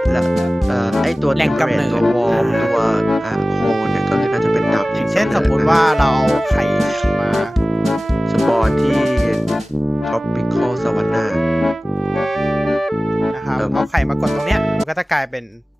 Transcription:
Already playing: clarinet C5
0.05 tuba F2, trumpet A4, kick
0.21 snare
0.34 accordion A3 C4 F4, snare
0.61 tuba G2, trumpet G4, kick, snare
0.91 tuba E2, accordion A3 C#4 E4, snare
1.05 snare
1.16 tuba D2, trumpet D4
1.46 accordion A3 D4 F4
1.70 tuba A1
1.99 accordion A3 D4 F4, clarinet F4
2.19 trumpet D4, clarinet G4
2.24 tuba A1, trumpet C#4
2.53 accordion A3 C#4 E4, clarinet C#5
2.76 tuba A1, trumpet E4, clarinet A4
3.05 accordion A3 C#4 E4
3.30 tuba G1, trumpet G4
3.59 accordion A#3 D4 G4
3.84 tuba G1
4.11 accordion A#3 D4 G4, clarinet G4
4.35 tuba A1, clarinet A4, trumpet A4
4.63 accordion A3 C#4 E4, clarinet D5
4.86 tuba A1, clarinet C#5
5.18 tuba C#2, accordion A3 C#4 E4
5.35 clarinet A#4
5.39 clarinet A4
5.44 tuba D2, trumpet A4, kick
5.74 accordion A3 D4 E4, snare
5.86 snare
5.94 tuba D2, clarinet E5
5.98 kick
6.25 accordion A3 D4 E4, snare
6.45 clarinet D5
6.50 tuba G1, trumpet F4, kick
6.79 accordion A3 D4 G4, snare
7.01 tuba G1, clarinet D5, kick
7.30 accordion A3 D4 G4, snare
7.50 trumpet F4
7.56 tuba A1, trumpet E4, kick
7.83 accordion A3 C#4 E4, snare
7.97 snare
8.09 tuba A1, kick
8.37 accordion A3 C#4 E4, clarinet G4, snare
8.62 tuba D2, trumpet D4, clarinet A4, kick, snare
8.78 snare
8.90 accordion A3 D4 F4, clarinet D5, snare
9.05 snare
9.17 tuba A1, kick, snare
9.32 snare
9.46 accordion A3 D4 F4, snare
9.59 snare
9.70 tuba D2, trumpet D4
10.00 accordion A3 D4 F4
10.24 tuba A#1
10.53 accordion A3 D4 F4, clarinet G4
10.78 tuba A1, trumpet C#4, clarinet A4
11.08 accordion A3 C#4 E4
11.30 tuba E2, trumpet E4, clarinet C#5
11.59 accordion A3 C#4 E4
11.84 tuba G1, trumpet G4
12.13 accordion A#3 D4 G4, clarinet C#5
12.36 tuba D2, clarinet D5
12.64 accordion A#3 D4 G4, clarinet D5
12.89 tuba A1, clarinet A4, trumpet A4
13.19 accordion A3 C#4 E4
13.43 tuba C#2
13.72 accordion A3 C#4 E4
13.97 tuba D2, trumpet A4, kick
14.25 accordion A3 D4 E4, clarinet D5, snare
14.38 snare
14.50 tuba G#1, clarinet E5, kick
14.78 accordion A3 D4 E4, clarinet E5, snare

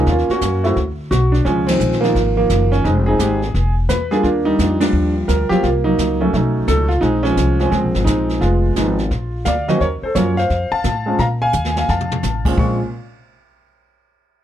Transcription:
0.06 upright bass D#2, grand piano F4, brush sweep, kick, snare
0.11 grand piano A#3 C#4
0.18 snare
0.29 grand piano A#3 C#4 F#4, muted upright bass stroke, snare
0.41 upright bass F#2, kick, snare, hi-hat pedal
0.64 grand piano A3 C4 E4 F#4, snare
0.76 upright bass D2, brush sweep, kick, snare
1.11 upright bass B1, grand piano F#4, kick, snare, hi-hat pedal
1.32 grand piano D4, snare
1.45 upright bass C#2, grand piano F3 G#3 C#4, brush sweep, kick, snare
1.67 grand piano D#3 F3 C4, snare, ride
1.80 upright bass A#1, hi-hat pedal
1.92 snare
2.00 grand piano D#3 F3 A#3 C4 D#4 F4, snare
2.15 upright bass G#1, brush sweep, kick, snare
2.37 grand piano D#3 F3 A#3
2.50 upright bass F#1, kick, snare, hi-hat pedal
2.72 grand piano C#4, snare
2.84 upright bass F1, grand piano G#3 C4 D#4, brush sweep, kick, snare
3.06 grand piano C4 D#4 G#4
3.19 upright bass G#1, grand piano G#3 C4 D#4 G4, kick, snare, hi-hat pedal
3.42 snare
3.54 upright bass E1, brush sweep, kick, snare
3.89 upright bass E2, grand piano B4, kick, snare, hi-hat pedal
4.11 grand piano G3 A#3 D4 F4 G#4, snare
4.23 upright bass D#2, grand piano A#3 D4 F4, brush sweep, kick, snare
4.45 grand piano G3 A#3 D#4
4.59 upright bass F2, grand piano G3 A#3 D4 F4, kick, snare, hi-hat pedal
4.80 grand piano F3 G3 D4, snare, ride
4.93 upright bass D#2, brush sweep
5.28 upright bass D2, grand piano A#4, kick, snare, hi-hat pedal
5.49 grand piano F#3 A#3 C4 F4 G4, muted upright bass stroke, snare
5.63 upright bass C2, grand piano A#3 F4, brush sweep, kick, snare
5.84 grand piano F#3 A#3 D#4
5.98 upright bass C#2, kick, snare, hi-hat pedal
6.21 grand piano F#3 A3 C#4
6.33 upright bass B1, grand piano F#3 A3 C#4 D#4, brush sweep, kick, snare
6.68 upright bass C#2, grand piano A4, kick, snare, hi-hat pedal
6.88 grand piano F4, snare
7.01 upright bass A#1, grand piano G#3 C4 D#4, brush sweep, kick, snare
7.23 grand piano F3 G#3 C#4, snare
7.37 upright bass C2, kick, snare, hi-hat pedal
7.59 grand piano F3 G#3 C4 C#4, snare
7.70 upright bass C#2, grand piano F3 G#3 C4, brush sweep, kick, snare
7.84 upright bass A#1
7.94 upright bass G#1, snare
8.05 upright bass A#1, grand piano G#3 C4 D#4, kick, snare, hi-hat pedal
8.29 snare
8.41 upright bass F1, grand piano G#3 B3 F4, brush sweep, kick, snare
8.76 upright bass G#1, grand piano F3 G#3 B3 D#4, kick, snare, hi-hat pedal
8.98 snare
9.11 upright bass A#1, brush sweep, kick, snare
9.45 upright bass D2, grand piano D5 F5, kick, snare, hi-hat pedal
9.68 grand piano D#2 F#3 A#3 C#4 F#4 C5 D#5, snare
9.80 upright bass D#2, grand piano A#4 C#5, brush sweep, kick, snare
10.02 grand piano A4 C5, muted upright bass stroke
10.15 upright bass F#2, grand piano F#3 A#3 C#4 F4 A#4 C#5, kick, snare, hi-hat pedal
10.37 grand piano C5 F5, snare
10.50 upright bass F2, brush sweep, kick, snare
10.71 grand piano F5 A5, muted upright bass stroke
10.84 upright bass A2, kick, snare, hi-hat pedal
11.06 grand piano G#3 C4 C#4 F4
11.18 upright bass A#2, grand piano F5 A#5, brush sweep, kick, snare
11.42 grand piano F5 G#5
11.53 upright bass D#2, hi-hat pedal
11.65 snare
11.76 grand piano F5 G#5, snare
11.89 upright bass F2, grand piano F5 A5, snare
12.00 mid tom
12.12 mid tom
12.23 upright bass A1, snare, hi-hat pedal
12.45 grand piano A#2 G#3 C4 C#4 F4, kick, crash
12.57 upright bass A#1, grand piano G#3 C4 C#4 F4 C#6, kick

